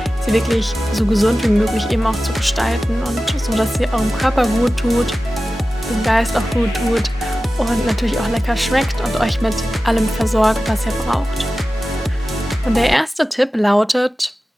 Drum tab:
CC |----------------|----------------|----------------|----------------|
RD |--x---x---x---x-|--x---x---x---x-|--x---x---x---x-|--x---x---x---x-|
HH |xxoxx-oxx-oxxxox|xxoxx-oxx-oxxxox|xxoxx-oxx-oxxxox|xxoxxxoxx-oxxxox|
CP |----x-------x---|----x-------x---|----x-------x---|----x-------x---|
BD |o---o---o---o---|o---o---o---o---|o---o---o---o---|o---o---o---o---|

CC |x---------------|----------------|----------------|
RD |--x---x---x---x-|--x---x---x---x-|--x---x---x---x-|
HH |xxoxx-oxx-oxxxox|xxoxx-oxx-oxxxox|xxoxx-oxx-oxxxox|
CP |----x-------x---|----x-------x---|----x-------x---|
BD |o---o---o---o---|o---o---o---o---|o---o---o---o---|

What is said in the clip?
sie wirklich so gesund wie möglich eben auch zu gestalten und so, dass sie eurem Körper gut tut, dem Geist auch gut tut und natürlich auch lecker schmeckt und euch mit allem versorgt, was ihr braucht. Und der erste Tipp lautet,